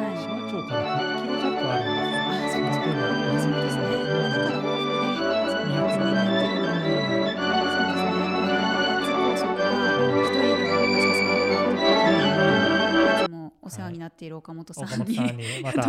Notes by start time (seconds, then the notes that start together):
Already playing: A1 C#3 A3 C#4 E4 E5
0.12 A2 D6
0.57 F#2
0.70 D2 D3 F#3 D4 A4 D5 F#6
0.85 A3 F#4 F#5 E6
0.98 F#3 D4 A4 D5 F#6
1.14 A3 F#4 F#5
1.26 F#3 D4 A4 D5 F#6
1.42 A3 F#4 F#5 E6
1.55 F#3 D4 A4 D5 F#6
1.70 A3 F#4 F#5 G6
1.83 F#3 D4 A4 D5 A6
1.98 A3 F#4 F#5
2.13 F#3 D4 A4 D5
2.27 A3 F#4 F#5
2.39 F#3 D4 A4 D5 B6
2.54 A3 F#4 F#5
2.68 F#3 D4 A4 D5
2.82 A3 F#4 F#5 A6
2.95 G3 D4 B4 D5 G6
3.09 B3 G4 B4
3.24 G3 D4 B4 D5
3.37 B3 G4 B4
3.51 G3 D4 B4 D5 F#6
3.65 B3 G4 B4
3.79 G3 D4 B4 D5
3.93 B3 G4 B4
4.06 G3 D4 B4 D5 G6
4.20 B3 G4 B4
4.34 G3 D4 B4 D5
4.47 B3 G4 B4 E6
4.61 G3 D4 B4 D5 D6
4.74 B3 G4 B4
4.88 G3 D4 B4 D5
5.02 B3 G4 B4
5.16 G1 G2 G3 C#4 E4 C#5 F#6
5.30 A3 C#4 E4 E5 E6
5.43 G3 C#4 E4 C#5 F#6
5.57 A3 C#4 E4 E5
5.71 G3 C#4 E4 C#5 F#6
5.85 A3 C#4 E4 E5 E6
5.98 G3 C#4 E4 C#5 F#6
6.12 A3 C#4 E4 E5 G6
6.26 G3 C#4 E4 C#5 A6
6.40 A3 C#4 E4 E5
6.47 B6
6.54 G3 C#4 E4 C#5 A6
6.65 A3 C#4 E4 E5 G6
6.75 A6
6.80 G3 C#4 E4 C#5 B6
6.95 A3 C#4 E4 E5
7.08 G3 C#4 E4 C#5
7.22 A3 C#4 E4 E5 A6
7.36 F#1 F#2 F#3 D4 F#4 D5 F#6
7.49 A3 F#4 A4 F#5
7.63 F#3 D4 F#4 D5
7.77 A3 F#4 A4 F#5
7.90 F#3 D4 F#4 D5 E6
8.05 A3 F#4 A4 F#5
8.18 F#3 D4 F#4 D5
8.33 A3 F#4 A4 F#5
8.46 F#3 D4 F#4 D5 F#6
8.61 A3 F#4 A4 F#5
8.74 F#3 D4 F#4 D5
8.87 A3 F#4 A4 F#5
9.01 F#3 D4 F#4 D5 D6
9.15 A3 F#4 A4 F#5
9.28 F#3 D4 F#4 D5
9.42 A3 F#4 A4 F#5
9.56 G1 G2 G3 D4 B4 D5 G6
9.70 B3 G4 B4
9.84 G3 D4 B4 D5
9.97 B3 G4 B4
10.10 G3 D4 B4 D5 B6
10.24 B3 G4 B4
10.39 G3 D4 B4 D5
10.53 B3 G4 B4
10.66 G3 D4 B4 D5 D7
10.80 B3 G4 B4
10.94 G3 D4 B4 D5
11.08 B3 G4 B4
11.23 G3 D4 B4 D5
11.36 B3 G4 B4
11.50 G3 D4 B4 D5 C#7
11.64 B3 G4 B4
11.78 G3 E4 G4 C#5 B6
11.91 A3 C#4 A4 E5
12.05 G3 E4 G4 C#5 A6
12.20 A3 C#4 A4 E5 F#6
12.34 G3 E4 G4 C#5 G6
12.48 A3 C#4 E5
12.53 A4
12.62 G3 E4 G4 C#5
12.76 A3 C#4 A4 E5
12.90 G3 E4 G4 C#5
13.04 A3 C#4 A4 E5
13.19 G3 E4 G4 C#5 E6